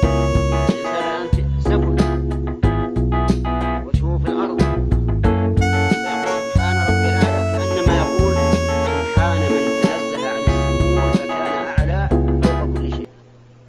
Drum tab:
HH |xxxxxxxx|xxxxxxxx|xxxxxxxx|xxxxxxxx|
TB |--x---x-|--x---x-|--x---x-|--x---x-|
SD |--o---o-|--o---o-|--o---o-|--o---o-|
BD |oo--o---|o---o--o|oo--o---|oo--o---|

HH |xxxxxxxx|
TB |--x---x-|
SD |--o---o-|
BD |oo--o---|